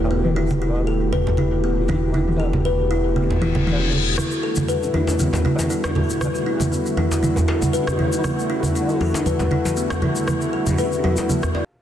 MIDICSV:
0, 0, Header, 1, 7, 480
1, 0, Start_track
1, 0, Key_signature, 1, "minor"
1, 0, Tempo, 508475
1, 103, Time_signature, 4, 2, 24, 8
1, 10995, End_track
2, 0, Start_track
2, 0, Title_t, "Kalimba"
2, 0, Program_c, 0, 108
2, 101, Note_on_c, 0, 59, 75
2, 220, Note_off_c, 0, 59, 0
2, 343, Note_on_c, 0, 64, 91
2, 461, Note_off_c, 0, 64, 0
2, 583, Note_on_c, 0, 64, 77
2, 701, Note_off_c, 0, 64, 0
2, 823, Note_on_c, 0, 69, 71
2, 941, Note_off_c, 0, 69, 0
2, 1063, Note_on_c, 0, 71, 90
2, 1188, Note_off_c, 0, 71, 0
2, 1303, Note_on_c, 0, 64, 86
2, 1374, Note_off_c, 0, 64, 0
2, 1546, Note_on_c, 0, 59, 77
2, 1662, Note_off_c, 0, 59, 0
2, 1783, Note_on_c, 0, 64, 87
2, 1901, Note_off_c, 0, 64, 0
2, 2022, Note_on_c, 0, 64, 73
2, 2141, Note_off_c, 0, 64, 0
2, 2262, Note_on_c, 0, 69, 67
2, 2380, Note_off_c, 0, 69, 0
2, 2503, Note_on_c, 0, 71, 86
2, 2628, Note_off_c, 0, 71, 0
2, 2744, Note_on_c, 0, 64, 95
2, 2814, Note_off_c, 0, 64, 0
2, 2984, Note_on_c, 0, 59, 71
2, 3102, Note_off_c, 0, 59, 0
2, 3225, Note_on_c, 0, 64, 92
2, 3342, Note_off_c, 0, 64, 0
2, 3466, Note_on_c, 0, 64, 78
2, 3583, Note_off_c, 0, 64, 0
2, 3705, Note_on_c, 0, 69, 70
2, 3822, Note_off_c, 0, 69, 0
2, 3945, Note_on_c, 0, 64, 76
2, 4062, Note_off_c, 0, 64, 0
2, 4185, Note_on_c, 0, 69, 72
2, 4302, Note_off_c, 0, 69, 0
2, 4422, Note_on_c, 0, 71, 85
2, 4547, Note_off_c, 0, 71, 0
2, 4664, Note_on_c, 0, 64, 91
2, 4734, Note_off_c, 0, 64, 0
2, 4904, Note_on_c, 0, 59, 74
2, 5021, Note_off_c, 0, 59, 0
2, 5143, Note_on_c, 0, 64, 90
2, 5261, Note_off_c, 0, 64, 0
2, 5382, Note_on_c, 0, 64, 82
2, 5501, Note_off_c, 0, 64, 0
2, 5622, Note_on_c, 0, 69, 68
2, 5740, Note_off_c, 0, 69, 0
2, 5864, Note_on_c, 0, 71, 91
2, 5988, Note_off_c, 0, 71, 0
2, 6101, Note_on_c, 0, 64, 93
2, 6173, Note_off_c, 0, 64, 0
2, 6343, Note_on_c, 0, 59, 75
2, 6461, Note_off_c, 0, 59, 0
2, 6584, Note_on_c, 0, 64, 92
2, 6701, Note_off_c, 0, 64, 0
2, 6823, Note_on_c, 0, 64, 74
2, 6941, Note_off_c, 0, 64, 0
2, 7061, Note_on_c, 0, 69, 74
2, 7180, Note_off_c, 0, 69, 0
2, 7300, Note_on_c, 0, 71, 101
2, 7426, Note_off_c, 0, 71, 0
2, 7542, Note_on_c, 0, 64, 90
2, 7613, Note_off_c, 0, 64, 0
2, 7783, Note_on_c, 0, 59, 75
2, 7901, Note_off_c, 0, 59, 0
2, 8021, Note_on_c, 0, 64, 98
2, 8140, Note_off_c, 0, 64, 0
2, 8264, Note_on_c, 0, 64, 81
2, 8381, Note_off_c, 0, 64, 0
2, 8504, Note_on_c, 0, 69, 73
2, 8622, Note_off_c, 0, 69, 0
2, 8743, Note_on_c, 0, 71, 90
2, 8867, Note_off_c, 0, 71, 0
2, 8982, Note_on_c, 0, 64, 97
2, 9053, Note_off_c, 0, 64, 0
2, 9223, Note_on_c, 0, 59, 84
2, 9341, Note_off_c, 0, 59, 0
2, 9461, Note_on_c, 0, 64, 98
2, 9580, Note_off_c, 0, 64, 0
2, 9702, Note_on_c, 0, 64, 83
2, 9820, Note_off_c, 0, 64, 0
2, 9941, Note_on_c, 0, 69, 74
2, 10060, Note_off_c, 0, 69, 0
2, 10181, Note_on_c, 0, 71, 99
2, 10306, Note_off_c, 0, 71, 0
2, 10421, Note_on_c, 0, 64, 99
2, 10493, Note_off_c, 0, 64, 0
2, 10661, Note_on_c, 0, 59, 75
2, 10780, Note_off_c, 0, 59, 0
2, 10901, Note_on_c, 0, 74, 68
2, 10995, Note_off_c, 0, 74, 0
2, 10995, End_track
3, 0, Start_track
3, 0, Title_t, "Analog synth pad"
3, 0, Program_c, 1, 89
3, 0, Note_on_c, 1, 50, 75
3, 0, Note_on_c, 1, 57, 71
3, 0, Note_on_c, 1, 66, 72
3, 0, Note_on_c, 1, 67, 85
3, 3904, Note_off_c, 1, 50, 0
3, 3905, Note_off_c, 1, 57, 0
3, 3905, Note_off_c, 1, 66, 0
3, 3905, Note_off_c, 1, 67, 0
3, 3947, Note_on_c, 1, 55, 73
3, 3947, Note_on_c, 1, 66, 87
3, 3948, Note_on_c, 1, 50, 79
3, 3949, Note_on_c, 1, 57, 73
3, 3949, Note_on_c, 1, 64, 69
3, 10995, Note_off_c, 1, 50, 0
3, 10995, Note_off_c, 1, 55, 0
3, 10995, Note_off_c, 1, 57, 0
3, 10995, Note_off_c, 1, 64, 0
3, 10995, Note_off_c, 1, 66, 0
3, 10995, End_track
4, 0, Start_track
4, 0, Title_t, "Detuned saw bass"
4, 0, Program_c, 2, 39
4, 0, Note_on_c, 2, 28, 78
4, 3923, Note_off_c, 2, 28, 0
4, 10995, End_track
5, 0, Start_track
5, 0, Title_t, "Reverse cymbal"
5, 0, Program_c, 3, 119
5, 2984, Note_on_c, 3, 60, 66
5, 3943, Note_off_c, 3, 60, 0
5, 10995, End_track
6, 0, Start_track
6, 0, Title_t, "Djembe"
6, 4313, Note_on_c, 9, 63, 56
6, 4407, Note_off_c, 9, 63, 0
6, 4666, Note_on_c, 9, 63, 68
6, 4760, Note_off_c, 9, 63, 0
6, 4790, Note_on_c, 9, 62, 76
6, 4884, Note_off_c, 9, 62, 0
6, 5035, Note_on_c, 9, 62, 80
6, 5130, Note_off_c, 9, 62, 0
6, 5276, Note_on_c, 9, 62, 67
6, 5371, Note_off_c, 9, 62, 0
6, 5516, Note_on_c, 9, 63, 83
6, 5521, Note_on_c, 9, 62, 79
6, 5611, Note_off_c, 9, 63, 0
6, 5615, Note_off_c, 9, 62, 0
6, 6236, Note_on_c, 9, 63, 64
6, 6331, Note_off_c, 9, 63, 0
6, 6580, Note_on_c, 9, 63, 83
6, 6675, Note_off_c, 9, 63, 0
6, 6716, Note_on_c, 9, 62, 84
6, 6810, Note_off_c, 9, 62, 0
6, 6948, Note_on_c, 9, 63, 83
6, 7043, Note_off_c, 9, 63, 0
6, 7063, Note_on_c, 9, 62, 103
6, 7157, Note_off_c, 9, 62, 0
6, 7433, Note_on_c, 9, 63, 84
6, 7527, Note_off_c, 9, 63, 0
6, 8150, Note_on_c, 9, 63, 60
6, 8244, Note_off_c, 9, 63, 0
6, 8503, Note_on_c, 9, 63, 89
6, 8597, Note_off_c, 9, 63, 0
6, 8631, Note_on_c, 9, 62, 90
6, 8725, Note_off_c, 9, 62, 0
6, 8868, Note_on_c, 9, 62, 70
6, 8962, Note_off_c, 9, 62, 0
6, 9113, Note_on_c, 9, 62, 73
6, 9207, Note_off_c, 9, 62, 0
6, 9351, Note_on_c, 9, 62, 77
6, 9356, Note_on_c, 9, 63, 88
6, 9446, Note_off_c, 9, 62, 0
6, 9451, Note_off_c, 9, 63, 0
6, 10066, Note_on_c, 9, 63, 69
6, 10160, Note_off_c, 9, 63, 0
6, 10426, Note_on_c, 9, 63, 86
6, 10520, Note_off_c, 9, 63, 0
6, 10553, Note_on_c, 9, 62, 77
6, 10648, Note_off_c, 9, 62, 0
6, 10797, Note_on_c, 9, 63, 74
6, 10891, Note_off_c, 9, 63, 0
6, 10900, Note_on_c, 9, 62, 83
6, 10994, Note_off_c, 9, 62, 0
6, 10995, End_track
7, 0, Start_track
7, 0, Title_t, "Drums"
7, 233, Note_on_c, 9, 47, 79
7, 328, Note_off_c, 9, 47, 0
7, 479, Note_on_c, 9, 63, 89
7, 573, Note_off_c, 9, 63, 0
7, 1063, Note_on_c, 9, 63, 58
7, 1063, Note_on_c, 9, 64, 67
7, 1157, Note_off_c, 9, 63, 0
7, 1158, Note_off_c, 9, 64, 0
7, 1198, Note_on_c, 9, 64, 104
7, 1293, Note_off_c, 9, 64, 0
7, 1296, Note_on_c, 9, 63, 79
7, 1390, Note_off_c, 9, 63, 0
7, 1777, Note_on_c, 9, 63, 67
7, 1781, Note_on_c, 9, 47, 74
7, 1790, Note_on_c, 9, 64, 83
7, 1871, Note_off_c, 9, 63, 0
7, 1876, Note_off_c, 9, 47, 0
7, 1884, Note_off_c, 9, 64, 0
7, 2019, Note_on_c, 9, 63, 57
7, 2113, Note_off_c, 9, 63, 0
7, 2154, Note_on_c, 9, 47, 81
7, 2248, Note_off_c, 9, 47, 0
7, 2392, Note_on_c, 9, 64, 80
7, 2395, Note_on_c, 9, 63, 79
7, 2486, Note_off_c, 9, 64, 0
7, 2490, Note_off_c, 9, 63, 0
7, 2982, Note_on_c, 9, 63, 62
7, 3076, Note_off_c, 9, 63, 0
7, 3120, Note_on_c, 9, 64, 89
7, 3214, Note_off_c, 9, 64, 0
7, 3224, Note_on_c, 9, 47, 81
7, 3318, Note_off_c, 9, 47, 0
7, 3351, Note_on_c, 9, 64, 87
7, 3356, Note_on_c, 9, 63, 83
7, 3445, Note_off_c, 9, 64, 0
7, 3451, Note_off_c, 9, 63, 0
7, 3463, Note_on_c, 9, 47, 79
7, 3557, Note_off_c, 9, 47, 0
7, 3704, Note_on_c, 9, 63, 67
7, 3799, Note_off_c, 9, 63, 0
7, 3943, Note_on_c, 9, 37, 74
7, 3943, Note_on_c, 9, 47, 45
7, 3944, Note_on_c, 9, 63, 52
7, 3953, Note_on_c, 9, 82, 60
7, 4037, Note_off_c, 9, 37, 0
7, 4037, Note_off_c, 9, 47, 0
7, 4039, Note_off_c, 9, 63, 0
7, 4047, Note_off_c, 9, 82, 0
7, 4070, Note_on_c, 9, 82, 36
7, 4164, Note_off_c, 9, 82, 0
7, 4304, Note_on_c, 9, 82, 78
7, 4313, Note_on_c, 9, 47, 41
7, 4318, Note_on_c, 9, 63, 90
7, 4398, Note_off_c, 9, 82, 0
7, 4408, Note_off_c, 9, 47, 0
7, 4412, Note_off_c, 9, 63, 0
7, 4424, Note_on_c, 9, 82, 64
7, 4518, Note_off_c, 9, 82, 0
7, 4558, Note_on_c, 9, 82, 38
7, 4653, Note_off_c, 9, 82, 0
7, 4661, Note_on_c, 9, 47, 50
7, 4755, Note_off_c, 9, 47, 0
7, 4802, Note_on_c, 9, 82, 70
7, 4897, Note_off_c, 9, 82, 0
7, 4902, Note_on_c, 9, 47, 44
7, 4902, Note_on_c, 9, 82, 60
7, 4908, Note_on_c, 9, 63, 57
7, 4912, Note_on_c, 9, 64, 72
7, 4996, Note_off_c, 9, 82, 0
7, 4997, Note_off_c, 9, 47, 0
7, 5002, Note_off_c, 9, 63, 0
7, 5006, Note_off_c, 9, 64, 0
7, 5030, Note_on_c, 9, 64, 104
7, 5045, Note_on_c, 9, 82, 35
7, 5124, Note_off_c, 9, 64, 0
7, 5139, Note_off_c, 9, 82, 0
7, 5150, Note_on_c, 9, 63, 81
7, 5245, Note_off_c, 9, 63, 0
7, 5273, Note_on_c, 9, 47, 42
7, 5279, Note_on_c, 9, 82, 74
7, 5367, Note_off_c, 9, 47, 0
7, 5374, Note_off_c, 9, 82, 0
7, 5381, Note_on_c, 9, 82, 64
7, 5476, Note_off_c, 9, 82, 0
7, 5512, Note_on_c, 9, 37, 85
7, 5516, Note_on_c, 9, 82, 37
7, 5607, Note_off_c, 9, 37, 0
7, 5610, Note_off_c, 9, 82, 0
7, 5619, Note_on_c, 9, 63, 60
7, 5627, Note_on_c, 9, 64, 94
7, 5714, Note_off_c, 9, 63, 0
7, 5722, Note_off_c, 9, 64, 0
7, 5759, Note_on_c, 9, 82, 69
7, 5853, Note_off_c, 9, 82, 0
7, 5862, Note_on_c, 9, 63, 63
7, 5863, Note_on_c, 9, 37, 82
7, 5863, Note_on_c, 9, 47, 49
7, 5867, Note_on_c, 9, 82, 68
7, 5957, Note_off_c, 9, 37, 0
7, 5957, Note_off_c, 9, 47, 0
7, 5957, Note_off_c, 9, 63, 0
7, 5962, Note_off_c, 9, 82, 0
7, 5993, Note_on_c, 9, 82, 42
7, 6088, Note_off_c, 9, 82, 0
7, 6229, Note_on_c, 9, 64, 87
7, 6234, Note_on_c, 9, 47, 44
7, 6235, Note_on_c, 9, 63, 90
7, 6238, Note_on_c, 9, 82, 69
7, 6323, Note_off_c, 9, 64, 0
7, 6329, Note_off_c, 9, 47, 0
7, 6330, Note_off_c, 9, 63, 0
7, 6332, Note_off_c, 9, 82, 0
7, 6351, Note_on_c, 9, 82, 70
7, 6445, Note_off_c, 9, 82, 0
7, 6476, Note_on_c, 9, 82, 39
7, 6571, Note_off_c, 9, 82, 0
7, 6581, Note_on_c, 9, 47, 52
7, 6676, Note_off_c, 9, 47, 0
7, 6721, Note_on_c, 9, 82, 86
7, 6815, Note_off_c, 9, 82, 0
7, 6822, Note_on_c, 9, 47, 49
7, 6823, Note_on_c, 9, 63, 67
7, 6827, Note_on_c, 9, 82, 65
7, 6916, Note_off_c, 9, 47, 0
7, 6917, Note_off_c, 9, 63, 0
7, 6922, Note_off_c, 9, 82, 0
7, 6958, Note_on_c, 9, 64, 112
7, 6959, Note_on_c, 9, 82, 42
7, 7052, Note_off_c, 9, 64, 0
7, 7053, Note_off_c, 9, 82, 0
7, 7193, Note_on_c, 9, 63, 99
7, 7195, Note_on_c, 9, 64, 93
7, 7197, Note_on_c, 9, 82, 84
7, 7287, Note_off_c, 9, 63, 0
7, 7290, Note_off_c, 9, 64, 0
7, 7291, Note_off_c, 9, 82, 0
7, 7304, Note_on_c, 9, 82, 67
7, 7398, Note_off_c, 9, 82, 0
7, 7433, Note_on_c, 9, 37, 89
7, 7437, Note_on_c, 9, 63, 54
7, 7439, Note_on_c, 9, 82, 40
7, 7527, Note_off_c, 9, 37, 0
7, 7531, Note_off_c, 9, 63, 0
7, 7533, Note_off_c, 9, 82, 0
7, 7541, Note_on_c, 9, 47, 56
7, 7543, Note_on_c, 9, 63, 62
7, 7636, Note_off_c, 9, 47, 0
7, 7637, Note_off_c, 9, 63, 0
7, 7671, Note_on_c, 9, 82, 79
7, 7766, Note_off_c, 9, 82, 0
7, 7779, Note_on_c, 9, 82, 68
7, 7780, Note_on_c, 9, 37, 79
7, 7780, Note_on_c, 9, 47, 54
7, 7781, Note_on_c, 9, 63, 69
7, 7873, Note_off_c, 9, 82, 0
7, 7875, Note_off_c, 9, 37, 0
7, 7875, Note_off_c, 9, 47, 0
7, 7875, Note_off_c, 9, 63, 0
7, 7923, Note_on_c, 9, 82, 43
7, 8018, Note_off_c, 9, 82, 0
7, 8147, Note_on_c, 9, 63, 91
7, 8158, Note_on_c, 9, 82, 86
7, 8241, Note_off_c, 9, 63, 0
7, 8252, Note_off_c, 9, 82, 0
7, 8266, Note_on_c, 9, 82, 72
7, 8360, Note_off_c, 9, 82, 0
7, 8392, Note_on_c, 9, 82, 37
7, 8486, Note_off_c, 9, 82, 0
7, 8501, Note_on_c, 9, 47, 61
7, 8596, Note_off_c, 9, 47, 0
7, 8642, Note_on_c, 9, 82, 81
7, 8736, Note_off_c, 9, 82, 0
7, 8740, Note_on_c, 9, 64, 86
7, 8741, Note_on_c, 9, 47, 54
7, 8741, Note_on_c, 9, 63, 61
7, 8744, Note_on_c, 9, 82, 67
7, 8835, Note_off_c, 9, 47, 0
7, 8835, Note_off_c, 9, 63, 0
7, 8835, Note_off_c, 9, 64, 0
7, 8839, Note_off_c, 9, 82, 0
7, 8870, Note_on_c, 9, 82, 38
7, 8874, Note_on_c, 9, 64, 115
7, 8965, Note_off_c, 9, 82, 0
7, 8968, Note_off_c, 9, 64, 0
7, 8977, Note_on_c, 9, 63, 86
7, 9071, Note_off_c, 9, 63, 0
7, 9113, Note_on_c, 9, 47, 53
7, 9119, Note_on_c, 9, 82, 79
7, 9207, Note_off_c, 9, 47, 0
7, 9213, Note_off_c, 9, 82, 0
7, 9220, Note_on_c, 9, 82, 61
7, 9314, Note_off_c, 9, 82, 0
7, 9349, Note_on_c, 9, 37, 91
7, 9358, Note_on_c, 9, 82, 38
7, 9444, Note_off_c, 9, 37, 0
7, 9452, Note_off_c, 9, 82, 0
7, 9458, Note_on_c, 9, 64, 92
7, 9460, Note_on_c, 9, 47, 61
7, 9465, Note_on_c, 9, 63, 70
7, 9553, Note_off_c, 9, 64, 0
7, 9554, Note_off_c, 9, 47, 0
7, 9559, Note_off_c, 9, 63, 0
7, 9590, Note_on_c, 9, 82, 75
7, 9684, Note_off_c, 9, 82, 0
7, 9700, Note_on_c, 9, 37, 82
7, 9700, Note_on_c, 9, 47, 64
7, 9703, Note_on_c, 9, 82, 61
7, 9705, Note_on_c, 9, 63, 67
7, 9795, Note_off_c, 9, 37, 0
7, 9795, Note_off_c, 9, 47, 0
7, 9798, Note_off_c, 9, 82, 0
7, 9799, Note_off_c, 9, 63, 0
7, 9829, Note_on_c, 9, 82, 45
7, 9923, Note_off_c, 9, 82, 0
7, 10070, Note_on_c, 9, 63, 84
7, 10070, Note_on_c, 9, 82, 82
7, 10071, Note_on_c, 9, 47, 58
7, 10075, Note_on_c, 9, 64, 85
7, 10164, Note_off_c, 9, 63, 0
7, 10164, Note_off_c, 9, 82, 0
7, 10165, Note_off_c, 9, 47, 0
7, 10170, Note_off_c, 9, 64, 0
7, 10179, Note_on_c, 9, 82, 68
7, 10274, Note_off_c, 9, 82, 0
7, 10311, Note_on_c, 9, 82, 36
7, 10406, Note_off_c, 9, 82, 0
7, 10419, Note_on_c, 9, 47, 66
7, 10513, Note_off_c, 9, 47, 0
7, 10544, Note_on_c, 9, 82, 82
7, 10638, Note_off_c, 9, 82, 0
7, 10659, Note_on_c, 9, 47, 63
7, 10664, Note_on_c, 9, 82, 64
7, 10665, Note_on_c, 9, 63, 67
7, 10754, Note_off_c, 9, 47, 0
7, 10758, Note_off_c, 9, 82, 0
7, 10759, Note_off_c, 9, 63, 0
7, 10787, Note_on_c, 9, 82, 39
7, 10792, Note_on_c, 9, 37, 86
7, 10797, Note_on_c, 9, 64, 86
7, 10881, Note_off_c, 9, 82, 0
7, 10886, Note_off_c, 9, 37, 0
7, 10891, Note_off_c, 9, 64, 0
7, 10995, End_track
0, 0, End_of_file